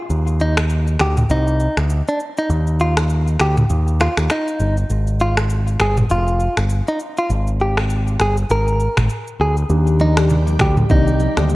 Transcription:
0.10 picked electric bass D#2, shaker
0.27 shaker
0.40 clean electric guitar D#4, shaker
0.57 finger snap, cross-stick, shaker
0.70 shaker
0.87 shaker
0.99 picked electric bass D2, clean electric guitar G4, finger snap, cross-stick, shaker
1.17 mid tom, shaker
1.30 picked electric bass C2, clean electric guitar D#4, shaker
1.47 shaker
1.60 shaker
1.77 picked electric bass D2, finger snap, cross-stick, shaker
1.90 shaker
2.08 clean electric guitar D4, shaker
2.20 shaker
2.37 clean electric guitar D#4, shaker
2.50 picked electric bass D#2, shaker
2.67 shaker
2.80 clean electric guitar F4, shaker
2.97 finger snap, cross-stick, shaker
3.10 shaker
3.27 shaker
3.40 picked electric bass D2, clean electric guitar G4, finger snap, cross-stick, shaker
3.57 mid tom, shaker
3.70 picked electric bass D#2, shaker
3.88 shaker
4.00 clean electric guitar F4, finger snap, cross-stick, shaker
4.17 picked electric bass D#2, finger snap, cross-stick, shaker
4.30 clean electric guitar D#4, finger snap, cross-stick, shaker
4.48 shaker
4.60 picked electric bass G1, shaker
4.77 shaker
4.90 picked electric bass G#1, shaker
5.07 shaker
5.20 clean electric guitar F4, shaker
5.37 finger snap, cross-stick, shaker
5.50 shaker
5.67 shaker
5.79 picked electric bass G1, clean electric guitar G#4, finger snap, cross-stick, shaker
5.97 mid tom, shaker
6.10 picked electric bass F1, clean electric guitar F4, shaker
6.27 shaker
6.40 shaker
6.57 picked electric bass G1, finger snap, cross-stick, shaker
6.70 shaker
6.88 clean electric guitar D#4, shaker
7.00 shaker
7.17 clean electric guitar F4, shaker
7.30 picked electric bass G#1, shaker
7.47 shaker
7.60 clean electric guitar G4, shaker
7.77 finger snap, cross-stick, shaker
7.90 shaker
8.07 shaker
8.20 picked electric bass G1, clean electric guitar G#4, finger snap, cross-stick, shaker
8.37 shaker
8.50 picked electric bass G#1, clean electric guitar A#4, shaker
8.67 shaker
8.80 shaker
8.97 picked electric bass G#1, finger snap, cross-stick, mid tom, shaker
9.10 shaker
9.28 shaker
9.40 picked electric bass D2, clean electric guitar G#4
9.57 shaker
9.69 picked electric bass D#2, tine electric piano D#3 A#3 D4 G4, ambient pad G3 G4 D5, shaker
9.87 shaker
10.00 clean electric guitar D#4, high conga, shaker
10.17 tine electric piano D#3 A#3 D4 G4, finger snap, cross-stick, shaker
10.29 low conga, shaker
10.47 high conga, shaker
10.59 picked electric bass D2, clean electric guitar G4, finger snap, kick, cross-stick, high conga, low conga, shaker
10.77 mid tom, high conga, shaker
10.89 picked electric bass C2, tine electric piano D#3 A#3 D4 G4, clean electric guitar D#4, kick, low conga, shaker
11.07 shaker
11.20 high conga, shaker
11.37 picked electric bass D2, tine electric piano D#3 A#3 D4 G4, finger snap, cross-stick, shaker
11.49 shaker

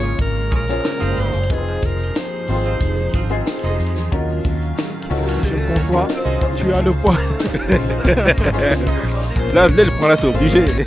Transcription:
Already playing: fingered electric bass G#1, analog synth pad C#3 G#3 A#3, grand piano A#3 C4 C#4 F4 G#4 A#4, alto saxophone C#5
0.01 horn section C#4 F4 G#4 C#5, closed hi-hat
0.19 fingered electric bass G#1, alto saxophone A#4, kick, closed hi-hat
0.35 closed hi-hat
0.51 fingered electric bass A#1, horn section C#4 F4 G#4 C#5, kick, closed hi-hat
0.56 alto saxophone A#4
0.68 grand piano C#4 F4 G#4 C5 C#5, snare, closed hi-hat
0.84 snare, closed hi-hat
1.00 fingered electric bass F#1, horn section C4 F4 G#4 C5, snare
1.17 fingered electric bass G1, alto saxophone C5, closed hi-hat
1.33 fingered electric bass F#1, closed hi-hat
1.50 fingered electric bass F1, analog synth pad F3 D#4 G#4, grand piano C4 D#4 F4 G#4 B4, alto saxophone G#4, kick, closed hi-hat
1.58 grand piano C5
1.82 fingered electric bass F1, alto saxophone A#4, kick, closed hi-hat
1.99 closed hi-hat
2.15 alto saxophone C5, snare, closed hi-hat
2.48 fingered electric bass G#1, grand piano C4 D#4 F4 G4 C5, open hi-hat
2.56 grand piano G#4
2.64 horn section C4 F4 G#4 C5, closed hi-hat
2.80 fingered electric bass F1, kick, closed hi-hat
2.97 closed hi-hat
3.14 fingered electric bass G#1, horn section C4 F4 G#4 C5, kick, closed hi-hat
3.29 grand piano C4 D#4 F4 G#4 C5, closed hi-hat
3.46 snare, closed hi-hat
3.62 fingered electric bass F1, horn section D#4 G#4 C5 D#5, snare, closed hi-hat
3.80 fingered electric bass F2, closed hi-hat
3.96 fingered electric bass E2, snare, closed hi-hat
4.12 fingered electric bass D#2, analog synth pad D#3 F#3 C#4 F5, grand piano C#4 D#4 F4 F#4 A#4, kick, closed hi-hat
4.29 closed hi-hat
4.45 fingered electric bass D#2, kick, closed hi-hat
4.61 closed hi-hat
4.78 snare, closed hi-hat
5.10 fingered electric bass C#2, grand piano C#4 D#4 F4 F#4 A4, open hi-hat
5.17 grand piano A#4
5.27 horn section C#4 F#4 A#4 C#5, closed hi-hat
5.43 fingered electric bass C#2, kick, closed hi-hat
5.76 fingered electric bass D#2, horn section C#4 F#4 A#4 C#5, kick, closed hi-hat
5.92 grand piano C#4 D#4 F4 F#4 A#4, closed hi-hat
6.09 snare, closed hi-hat
6.25 fingered electric bass C2, horn section D#4 G#4 C5 D#5, closed hi-hat
6.41 fingered electric bass C#2, analog synth pad C#4 D#4 C5, grand piano C#4 D#4 F4 G#4 C5, kick, closed hi-hat
6.58 fingered electric bass D2, closed hi-hat
6.74 fingered electric bass C#2, closed hi-hat
6.91 closed hi-hat
7.07 fingered electric bass C#2, kick, closed hi-hat
7.23 closed hi-hat
7.39 snare, closed hi-hat
7.56 closed hi-hat
7.72 fingered electric bass A#1, grand piano C#4 D#4 F4 G#4 C5, kick, open hi-hat
7.88 horn section D#4 G#4 C5 D#5, closed hi-hat
8.05 fingered electric bass C2, kick, closed hi-hat
8.21 closed hi-hat
8.38 fingered electric bass G#1, horn section D#4 G#4 C5 D#5, kick, closed hi-hat
8.53 grand piano C#4 D#4 F4 G#4 C5, snare, closed hi-hat
8.70 fingered electric bass C#2, snare, closed hi-hat
8.87 horn section D#4 G#4 C5 D#5, kick, snare
9.03 fingered electric bass A#1, open hi-hat
9.20 snare, closed hi-hat
9.35 fingered electric bass A#1, analog synth pad G#3 A#3 C#4, grand piano A#3 C4 F4 G#4 A#4, alto saxophone C5, kick, closed hi-hat
9.42 grand piano C#4
9.53 closed hi-hat
9.69 fingered electric bass A#1, alto saxophone C#5, kick, closed hi-hat
9.85 closed hi-hat
10.01 alto saxophone D#5, snare, closed hi-hat
10.34 fingered electric bass G#1, grand piano A#3 C4 F4 G#4 C5, alto saxophone F5, open hi-hat
10.41 grand piano C#4
10.50 horn section C#4 F4 G#4 C#5, closed hi-hat
10.67 fingered electric bass G#1, alto saxophone C#5, kick, closed hi-hat

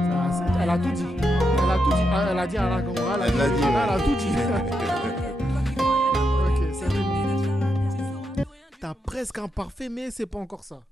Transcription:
Already playing: nylon-string guitar F3, bouzouki F4
0.11 nylon-string guitar C4
0.47 upright bass F2, nylon-string guitar F3
0.84 nylon-string guitar C4
1.17 upright bass C2, nylon-string guitar F3
1.23 bouzouki G#4
1.40 bouzouki A#4
1.53 nylon-string guitar C4
1.58 bouzouki C5
1.88 nylon-string guitar F3, bouzouki D#5
2.23 nylon-string guitar C4
2.57 upright bass A#1, nylon-string guitar A#3
2.94 nylon-string guitar A#3, bouzouki D5
3.28 upright bass A#1, nylon-string guitar A#3, bouzouki A#4
3.58 bouzouki A#4
3.62 nylon-string guitar A#3, bouzouki G#4
3.97 upright bass F2, nylon-string guitar A#3, bouzouki G4
4.33 nylon-string guitar A#3
4.69 nylon-string guitar A#3, bouzouki G#4
4.80 bouzouki G4
4.89 bouzouki F4
4.96 bouzouki G4
5.04 nylon-string guitar A#3
5.39 upright bass C2, nylon-string guitar C4
5.76 nylon-string guitar C4, bouzouki C5
6.12 upright bass C2, nylon-string guitar C4, bouzouki G#4
6.49 nylon-string guitar C4
6.85 upright bass G2, nylon-string guitar C4
6.90 bouzouki G4
7.24 nylon-string guitar C4
7.61 nylon-string guitar C4
7.99 nylon-string guitar C4
8.37 upright bass C#2, nylon-string guitar C#4

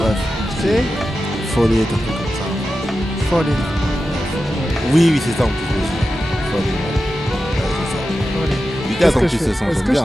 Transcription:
Already playing: picked electric bass C2, viola E5
0.01 distorted electric guitar C3 G3 C4, kick
0.20 picked electric bass D1, distorted electric guitar D2 A2 D3, kick, open hi-hat
0.39 picked electric bass D1, distorted electric guitar D2 A2 D3
0.57 picked electric bass F#1, distorted electric guitar D2 A2 D3, snare, open hi-hat
0.76 picked electric bass G1, distorted electric guitar G2 D3 G3, kick
0.94 picked electric bass G1, distorted electric guitar G2 D3 G3, viola D5, open hi-hat
1.13 picked electric bass G1, distorted electric guitar G2 D3 G3, viola A4
1.31 picked electric bass D2, distorted electric guitar G2 D3 G3, viola G4, snare, open hi-hat
1.50 picked electric bass E1, distorted electric guitar G2 D3 G3, viola D5, kick
1.70 picked electric bass D1, distorted electric guitar D2 A2 D3, viola A4, kick, open hi-hat
1.87 picked electric bass A1, distorted electric guitar D2 A2 D3, viola F4
2.05 picked electric bass B1, distorted electric guitar D2 A2 D3, viola D5, snare, open hi-hat
2.24 picked electric bass C2, distorted electric guitar C3 G3 C4, viola A4, kick
2.45 picked electric bass C2, distorted electric guitar C3 G3 C4, viola G4, open hi-hat
2.63 picked electric bass C2, distorted electric guitar C3 G3 C4, viola D5
2.83 picked electric bass C2, distorted electric guitar C3 G3 C4, viola A4, snare, open hi-hat
3.02 distorted electric guitar C3 G3 C4, viola G4, kick
3.20 picked electric bass D1, distorted electric guitar D2 A2 D3, viola D4, kick, open hi-hat
3.38 picked electric bass D1, distorted electric guitar D2 A2 D3
3.58 picked electric bass F#1, distorted electric guitar D2 A2 D3, snare, open hi-hat
3.77 picked electric bass G1, distorted electric guitar G2 D3 G3, kick
3.95 picked electric bass G1, distorted electric guitar G2 D3 G3, open hi-hat
4.14 picked electric bass G1, distorted electric guitar G2 D3 G3
4.32 picked electric bass D2, distorted electric guitar G2 D3 G3, viola B4, snare
4.52 picked electric bass E1, distorted electric guitar G2 D3 G3, viola A4, snare
4.70 picked electric bass D1, distorted electric guitar D2 A2 A3 F#4, kick, crash
4.75 distorted electric guitar D3
4.88 picked electric bass D1, viola G4
5.06 picked electric bass D1, viola F#4, snare, open hi-hat
5.26 picked electric bass D1
5.31 viola F#4
5.45 picked electric bass D1, distorted electric guitar D2 A2 D3, kick, open hi-hat
5.64 picked electric bass D1
5.81 picked electric bass D1, viola E4, snare, open hi-hat
6.01 picked electric bass D2, distorted electric guitar D2 A2 D3 A3 F#4, kick
6.06 viola E4
6.18 picked electric bass D1, distorted electric guitar D2 A3, viola F#4, kick, open hi-hat
6.22 distorted electric guitar A2 D3 F#4
6.39 picked electric bass D1
6.53 viola G4
6.58 picked electric bass D1, snare, open hi-hat
6.73 picked electric bass D1, viola A4
6.94 picked electric bass D1, distorted electric guitar D2 A2, kick, open hi-hat
6.98 distorted electric guitar D3
7.14 picked electric bass D1
7.30 picked electric bass D1, viola B4, snare, open hi-hat
7.52 picked electric bass C2, distorted electric guitar C3 G3 C4 E4 G4 C5, viola A4, kick, crash
7.70 picked electric bass C2
7.90 picked electric bass C2
8.05 picked electric bass C2, viola G4, open hi-hat
8.09 snare
8.27 picked electric bass C2, distorted electric guitar C3 G3 C4
8.32 viola G4
8.47 picked electric bass C2, kick, open hi-hat
8.65 picked electric bass C2
8.80 distorted electric guitar C3, viola A4
8.84 picked electric bass C2, distorted electric guitar G3 C4 E4 G4 C5, snare, open hi-hat
9.03 picked electric bass C2, viola B4, kick

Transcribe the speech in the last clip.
Bref, C'est? Folly est un truc comme ça. Enfin. Falling. Ouais. Oui, oui, c'est ça en plus, oui, c'est ça. Falling, ouais. Ouais, c'est ça. Falling. Il date en plus je ce son, Est-ce que je bien.